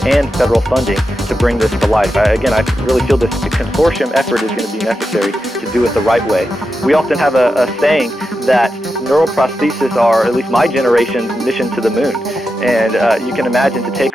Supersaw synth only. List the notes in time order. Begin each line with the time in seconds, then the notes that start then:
5.66 B4
5.76 D4
5.87 D4
5.97 G#4
6.08 D4
6.19 G4
6.29 D4
6.40 F4
7.36 C5
7.46 D4
7.57 D4
7.68 B4
7.78 D4
7.89 G#4
8.00 D4
8.10 G4
9.06 D5
9.17 G4
9.27 G4
9.38 C5
9.49 G4
9.59 B4
9.70 G4
9.80 G4
10.76 D5
10.87 G4
10.97 G4
11.08 B4
11.19 G4
11.29 G#4
11.40 G4
11.51 G4
12.46 B4
12.57 D4
12.68 D4
12.78 G#4
12.89 D4
13.00 G4
13.10 D4
13.21 F4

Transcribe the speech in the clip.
and federal funding to bring this to life. I, again, I really feel this consortium effort is going to be necessary to do it the right way. We often have a, a saying that neuroprosthesis are, at least my generation's, mission to the moon. And uh, you can imagine to take